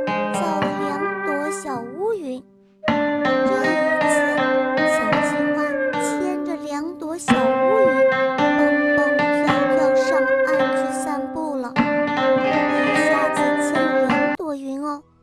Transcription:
0.00 1.40 D4 medium
0.00 0.36 C5 medium
0.07 0.40 G#3 medium
0.34 3.43 G3 soft
0.34 2.03 G4 medium
0.62 taiko rim medium
0.62 taiko high medium
1.75 taiko high soft
2.83 2.90 D#5 medium
2.88 3.70 D4 medium
2.88 3.18 D5 medium
2.88 taiko rim medium
2.88 taiko high medium
3.19 3.27 D5 medium
3.25 4.37 C4 medium
3.25 3.63 C5 medium
3.45 taiko high soft
3.61 4.07 D#4 medium
3.61 4.03 D#5 medium
4.01 4.83 D4 medium
4.01 4.41 D5 medium
4.37 6.97 C4 medium
4.37 4.79 C5 medium
4.77 5.19 D#4 medium
4.77 5.13 D#5 medium
5.12 5.93 D4 medium
5.12 5.68 D5 medium
5.12 taiko rim medium
5.12 taiko high medium
5.68 5.81 C#5 medium
5.81 6.19 C5 medium
5.93 8.36 D4 medium
7.28 8.11 C4 medium
7.28 8.35 C5 loud
7.28 taiko rim medium
7.28 taiko high medium
7.84 taiko high soft
8.12 9.47 C4 medium
8.38 9.18 D4 medium
8.38 9.45 D5 loud
9.19 10.53 D4 medium
9.47 10.59 C4 medium
9.47 taiko rim medium
9.47 taiko high medium
9.52 11.18 C5 medium
10.53 11.76 D4 soft
10.59 12.16 C4 medium
11.76 12.07 D4 medium
11.76 taiko rim medium
11.76 taiko high medium
11.81 12.16 D5 medium
12.07 12.53 D4 soft
12.17 13.74 C4 medium
12.17 12.47 C5 medium
12.35 12.57 D5 soft
12.35 taiko high soft
12.41 12.81 G#4 soft
12.41 12.86 C5 soft
12.47 12.75 G4 soft
12.47 12.58 D#5 medium
12.51 13.01 D4 medium
12.51 12.90 D#4 soft
12.57 12.95 D5 medium
12.69 13.00 G#5 soft
12.75 13.42 D#5 soft
12.75 12.93 G5 soft
12.84 14.35 G#4 soft
12.84 14.35 C5 soft
12.84 13.01 D5 soft
12.94 13.42 D#4 medium
12.94 14.35 G4 medium
12.94 13.27 D#5 medium
13.27 13.38 D#5 medium
13.36 14.10 D4 medium
13.36 13.77 D5 medium
13.75 14.35 C4 medium
13.75 14.10 C5 medium
14.10 14.35 D4 medium
14.10 14.35 D5 medium
14.10 taiko rim medium
14.10 taiko high medium

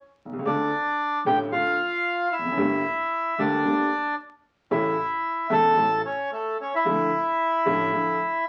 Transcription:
0.25 0.31 B1 soft
0.25 0.32 B1 soft
0.32 0.38 C2 soft
0.32 0.39 C2 medium
0.38 0.45 C#2 medium
0.45 0.68 D2 medium
0.45 0.68 D3 medium
0.45 0.68 A3 medium
0.45 0.68 C4 medium
0.45 1.22 D4 medium
0.45 0.68 F4 medium
0.45 1.22 D5 medium
1.25 1.48 A1 medium
1.25 1.49 A2 medium
1.25 1.48 D3 medium
1.25 1.48 A3 medium
1.25 1.49 C4 medium
1.25 1.49 F4 medium
1.25 1.38 G4 medium
1.25 1.38 G5 medium
1.52 1.75 D2 soft
1.52 1.75 D2 medium
1.52 1.75 D3 soft
1.52 1.75 A3 soft
1.52 1.75 C4 soft
1.52 2.28 F4 medium
1.52 1.75 F4 soft
1.52 2.35 F5 medium
2.32 3.35 E4 medium
2.32 3.42 E5 medium
2.39 2.45 E1 soft
2.39 2.46 E2 soft
2.45 2.51 F1 soft
2.45 2.52 F2 medium
2.51 2.57 F#1 medium
2.51 2.59 F#2 medium
2.57 2.81 G1 medium
2.57 2.81 G2 medium
2.57 2.81 D3 medium
2.57 2.81 G3 medium
2.57 2.81 A#3 medium
2.57 2.81 G4 medium
3.38 3.61 D2 medium
3.38 3.62 D2 medium
3.38 3.62 D3 medium
3.38 3.61 G3 medium
3.38 3.62 A#3 medium
3.38 4.15 D4 medium
3.38 3.62 G4 medium
3.38 4.15 D5 medium
3.65 3.88 G1 soft
3.65 3.88 G1 medium
3.65 3.88 G2 medium
3.65 3.88 D3 soft
3.65 3.88 G3 soft
3.65 3.88 A#3 soft
3.65 3.88 G4 soft
4.71 4.94 A1 medium
4.71 4.94 A2 medium
4.71 4.94 C#3 medium
4.71 4.94 E3 medium
4.71 4.94 A3 medium
4.71 5.47 E4 medium
4.71 4.94 E4 medium
4.71 5.54 E5 medium
5.50 5.73 E1 medium
5.50 5.74 E1 medium
5.50 5.73 E2 medium
5.50 5.73 C#3 medium
5.50 5.73 E3 medium
5.50 5.73 A3 medium
5.50 5.73 E4 medium
5.50 6.01 A4 medium
5.50 6.02 A5 loud
5.77 6.00 A1 soft
5.77 6.01 A1 medium
5.77 6.00 A2 medium
5.77 6.00 C#3 soft
5.77 6.00 E3 soft
5.77 6.00 A3 soft
5.77 6.00 E4 medium
6.05 6.30 C#4 medium
6.05 6.31 C#5 medium
6.32 6.57 A3 medium
6.32 6.58 A4 medium
6.61 6.72 C#4 medium
6.61 6.74 C#5 medium
6.75 8.44 E4 medium
6.75 8.45 E5 medium
6.85 7.08 D2 medium
6.85 7.09 D2 medium
6.85 7.08 D3 medium
6.85 7.08 F3 medium
6.85 7.08 A3 medium
6.85 7.08 E4 medium
7.65 7.89 A1 medium
7.65 7.89 A2 medium
7.65 7.88 D3 medium
7.65 7.89 F3 medium
7.65 7.89 A3 medium
7.65 7.89 E4 medium
7.93 8.16 D2 medium
7.93 8.16 D2 soft
7.93 8.16 D3 soft
7.93 8.16 F3 soft
7.93 8.16 A3 soft
7.93 8.16 E4 soft

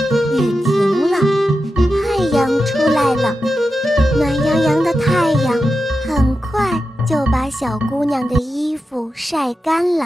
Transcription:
0.00 0.12 C5 medium
0.10 0.41 A#4 medium
0.10 taiko mid medium
0.10 taiko high medium
0.10 high woodblock soft
0.25 taiko mid medium
0.38 0.65 F4 medium
0.38 taiko mid loud
0.38 high woodblock soft
0.52 taiko high medium
0.65 0.94 G4 medium
0.65 taiko mid loud
0.65 taiko high medium
0.65 high woodblock soft
0.93 1.21 F4 medium
0.93 high woodblock soft
1.20 1.53 G4 medium
1.20 taiko mid loud
1.20 taiko high medium
1.20 high woodblock soft
1.48 taiko mid loud
1.48 high woodblock soft
1.64 taiko high medium
1.76 1.89 F4 medium
1.76 taiko loud
1.76 taiko low-mid medium
1.76 taiko high medium
1.76 high woodblock soft
1.89 2.05 G4 medium
2.03 2.17 A#4 medium
2.17 2.30 C5 medium
2.17 taiko low-mid medium
2.17 taiko high medium
2.17 high woodblock soft
2.32 2.45 A#4 medium
2.32 taiko low-mid loud
2.32 taiko high medium
2.32 high woodblock soft
2.46 2.63 A#4 medium
2.59 2.77 C5 medium
2.59 taiko low-mid loud
2.59 high woodblock soft
2.74 2.89 D5 medium
2.74 taiko high medium
2.87 2.93 C5 medium
2.87 taiko low-mid medium
2.87 taiko high medium
2.87 high woodblock medium
2.91 3.04 C5 medium
2.91 2.96 D5 medium
3.01 3.15 A#4 medium
3.01 taiko low-mid medium
3.15 3.28 C5 medium
3.15 taiko low-mid loud
3.15 high woodblock soft
3.29 taiko high soft
3.42 3.58 C5 medium
3.42 taiko high medium
3.42 high woodblock soft
3.57 3.70 A#4 medium
3.70 3.86 C5 medium
3.84 4.01 D5 medium
3.84 taiko high soft
3.97 4.14 C5 medium
3.97 taiko loud
3.97 taiko low-mid medium
3.97 taiko mid medium
3.97 taiko high medium
3.97 high woodblock medium
4.11 4.25 A#4 medium
4.11 taiko low-mid medium
4.11 taiko mid medium
4.24 4.42 C5 medium
4.24 taiko low-mid medium
4.24 taiko mid medium
4.38 4.55 D5 medium
4.38 taiko low-mid medium
4.38 taiko mid medium
4.38 taiko high soft
4.38 high woodblock soft
4.52 4.69 C5 medium
4.52 taiko low-mid medium
4.52 taiko mid medium
4.52 taiko high medium
4.52 high woodblock soft
4.66 4.82 A#4 medium
4.66 taiko low-mid medium
4.66 taiko mid medium
4.80 4.97 C5 medium
4.80 high woodblock soft
4.94 5.10 A#4 medium
4.94 taiko low-mid medium
4.94 taiko mid medium
4.94 taiko high medium
5.07 5.23 C5 medium
5.07 taiko low-mid medium
5.07 taiko mid loud
5.07 taiko high medium
5.07 high woodblock medium
5.21 5.35 D5 medium
5.34 5.48 C5 medium
5.34 taiko low-mid medium
5.34 taiko mid medium
5.34 high woodblock soft
5.49 5.65 A#4 medium
5.49 taiko high medium
5.61 6.04 C5 medium
5.61 taiko low-mid loud
5.61 taiko mid loud
5.61 taiko high medium
5.61 high woodblock soft
5.90 taiko medium
5.90 high woodblock soft
6.05 taiko high soft
6.16 taiko loud
6.16 taiko low-mid loud
6.16 taiko high medium
6.16 high woodblock medium
6.44 taiko low-mid medium
6.44 high woodblock soft
6.58 taiko low-mid medium
6.58 taiko high medium
6.58 high woodblock soft
6.72 taiko low-mid medium
6.72 taiko high medium
6.72 high woodblock medium
6.99 taiko low-mid loud
6.99 high woodblock soft
7.13 taiko high medium
7.13 high woodblock soft
7.26 taiko medium
7.26 taiko low-mid medium
7.26 taiko high medium
7.26 high woodblock medium
7.54 high woodblock soft
7.67 taiko low-mid medium
7.67 taiko high medium
7.67 high woodblock soft
7.81 taiko low-mid medium
7.81 taiko high medium
7.81 high woodblock soft
8.09 high woodblock soft
8.22 taiko high soft
8.22 high woodblock soft
8.35 taiko loud
8.35 taiko mid medium
8.35 taiko high medium
8.35 high woodblock soft

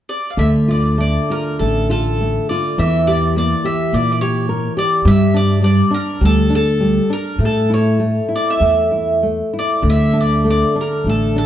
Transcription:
0.09 0.31 D5 medium
0.30 0.37 F5 soft
0.37 1.16 D2 medium
0.37 2.74 D3 soft
0.37 0.47 E5 medium
0.68 0.97 F4 soft
0.68 0.99 D5 medium
0.98 1.27 A3 soft
0.98 1.31 D5 medium
1.30 1.59 F4 soft
1.30 1.58 A#4 medium
1.59 2.37 A1 medium
1.59 1.88 A3 soft
1.59 1.87 A4 medium
1.90 2.18 F4 soft
1.90 2.49 A4 medium
2.21 2.48 A3 soft
2.49 2.78 F4 soft
2.49 2.79 D5 medium
2.78 3.52 E2 medium
2.78 5.02 E3 medium
2.78 3.08 E5 medium
3.07 3.35 G4 soft
3.07 3.36 D5 medium
3.36 3.63 A#3 soft
3.36 3.66 D5 medium
3.64 3.92 G4 soft
3.64 3.94 E5 medium
3.93 4.66 A#2 medium
3.93 4.20 A#3 soft
3.93 4.11 D5 medium
4.12 4.20 D5 medium
4.21 4.48 G4 soft
4.21 4.78 C#5 medium
4.49 4.76 A#4 soft
4.77 5.04 G4 soft
4.77 5.07 D5 medium
5.05 5.80 G2 loud
5.05 5.60 G3 medium
5.05 5.33 E5 medium
5.34 5.62 D4 medium
5.34 5.63 D5 medium
5.62 5.90 G3 soft
5.62 5.90 D5 medium
5.91 6.19 D4 medium
5.91 6.23 A#4 medium
6.21 6.98 D2 medium
6.21 6.49 G3 medium
6.25 6.53 A4 medium
6.50 6.78 D4 soft
6.55 7.12 A4 medium
6.80 7.08 G3 soft
7.10 7.38 D4 soft
7.10 7.42 A#4 medium
7.38 8.17 A2 medium
7.38 7.98 A3 soft
7.45 7.70 A4 medium
7.70 7.99 E4 soft
7.70 8.28 C#5 medium
8.00 8.29 A3 soft
8.29 8.58 E4 soft
8.36 8.48 D5 medium
8.50 9.58 E5 medium
8.60 9.40 E2 medium
8.60 8.90 A3 soft
8.92 9.21 E4 soft
9.23 9.52 A3 soft
9.53 9.82 E4 soft
9.59 9.87 D5 medium
9.82 10.62 D2 medium
9.82 11.45 D3 soft
9.90 10.18 E5 medium
10.13 10.43 D4 soft
10.21 10.48 D5 medium
10.44 10.74 A3 soft
10.50 10.76 D5 medium
10.75 11.04 D4 soft
10.81 11.08 A#4 medium
11.04 11.45 A1 medium
11.04 11.34 A3 soft
11.09 11.37 A4 medium
11.36 11.45 D4 soft
11.36 11.45 A4 medium

